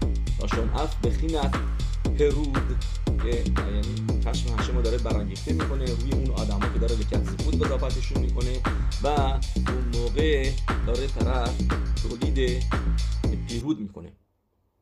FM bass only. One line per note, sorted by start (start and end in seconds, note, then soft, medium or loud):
0.00 0.12 E1 loud
0.27 0.63 E1 loud
0.66 1.00 E1 medium
1.03 1.39 E1 medium
1.43 1.52 B1 medium
1.80 2.15 E1 loud
2.31 2.66 E1 loud
2.70 3.04 E1 medium
3.07 3.42 E1 medium
3.46 3.85 B1 medium
3.83 4.19 A2 medium
4.34 4.70 A1 medium
4.73 5.07 A1 medium
5.10 5.46 A1 medium
5.49 5.59 E2 medium
5.87 6.22 A1 loud
6.37 6.73 A1 loud
6.77 7.11 A1 medium
7.14 7.49 A1 medium
7.53 7.63 E2 loud
7.90 8.26 E1 loud
8.41 8.76 E1 loud
8.80 9.14 E1 medium
9.17 9.53 E1 medium
9.56 9.66 B1 medium
9.93 10.29 E1 loud
10.44 10.80 E1 loud
10.83 11.17 E1 medium
11.20 11.32 E2 medium
11.60 11.94 B1 medium
11.97 12.08 D1 medium
12.47 12.83 A1 loud
12.87 13.21 A1 medium
13.24 13.59 A1 medium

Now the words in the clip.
لاشون اف به خینت پرود که یعنی خشم هشم داره برانگیخته می‌کنه روی اون آدما که داره لکفز خود قضافتشون می‌کنه و اون موقع داره طرف تولید پیرود می‌کنه.